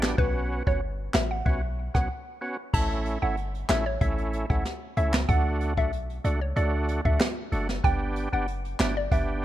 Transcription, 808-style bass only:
Already playing: A1
0.18 B1
0.67 G1
1.14 A1
1.46 B1
1.95 B1
2.74 A1
3.23 G1
3.69 A1
4.01 A1
4.50 A1
4.97 C#2
5.29 D2
5.77 B1
6.25 C#2
6.57 D2
7.05 D2
7.52 F#1
7.84 G1
8.33 F#1
8.80 G1
9.12 G1

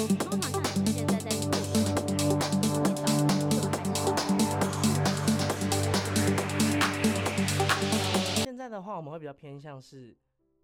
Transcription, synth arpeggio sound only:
0.10 G3
0.32 G3
0.54 G4
0.76 G3
0.86 A3
1.08 G3
1.30 A3
1.52 G3
1.75 A3
1.86 G3
2.08 G3
2.30 G4
2.52 G3
2.63 A3
2.85 G3
3.07 A3
3.29 G3
3.51 A3
3.63 G3
3.85 G3
4.07 G4
4.29 G3
4.39 A3
4.61 G3
4.84 A3
5.06 G3
5.28 A3
5.39 G3
5.61 G3
5.72 G4
5.94 G3
6.16 A3
6.27 G3
6.38 G3
6.60 A3
6.82 G3
7.04 A3
7.15 G3
7.38 G3
7.60 G4
7.82 G3
7.92 A3
8.14 G3
8.36 A3

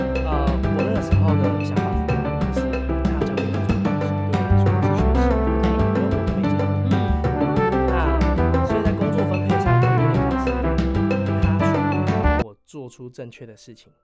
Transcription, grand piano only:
0.00 C3 C4 C5
0.31 E3 E4 G4
0.63 E3 E4 G4
0.79 C3 C4 C5
0.95 E3 E4 G4
1.28 D3 D4 D5
1.43 D3 D4 D5
1.76 G3 F#4 G4
2.08 F#3 F#4 G4
2.24 D3 D4 D5
2.41 F#3 F#4 G4
2.56 C3 C4 C5
2.89 E3 E4 G4
3.20 E3 E4 G4
3.37 C3 C4 C5
3.53 E3 E4 G4
3.85 D3 D4 D5
4.01 D3 D4 D5
4.33 G3 F#4 G4
4.66 F#3 F#4 G4
4.82 D3 D4 D5
4.98 F#3 F#4 G4
5.14 C3 C4 C5
5.46 E3 E4 G4
5.79 E3 E4 G4
5.95 C3 C4 C5
6.12 E3 E4 G4
6.43 D3 D4 D5
6.60 D3 D4 D5
6.92 G3 F#4 G4
7.25 F#3 F#4 G4
7.40 D3 D4 D5
7.56 F#3 F#4 G4
7.73 C3 C4 C5
8.06 E3 E4 G4
8.37 E3 E4 G4
8.53 C3 C4 C5
8.69 E3 E4 G4
9.01 D3 D4 D5
9.18 D3 D4 D5
9.50 G3 F#4 G4
9.82 F#3 F#4 G4
9.99 D3 D4 D5
10.14 F#3 F#4 G4
10.31 C3 C4 C5
10.63 E3 E4 G4
10.95 E3 E4 G4
11.11 C3 C4 C5
11.28 E3 E4 G4
11.60 D3 D4 D5
11.76 D3 D4 D5
12.08 G3 F#4 G4

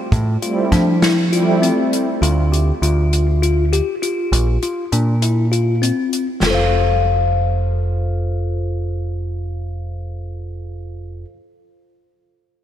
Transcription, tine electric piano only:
Already playing: F4
0.43 F4
0.72 D4
1.03 E4
1.33 F4
1.62 C4
2.22 F4
2.52 G4
2.82 F4
3.42 F4
3.73 G4
4.02 F4
4.63 F4
4.92 D4
5.22 E4
5.52 F4
5.82 C4
6.42 F4
6.47 A4 C5
6.55 F5

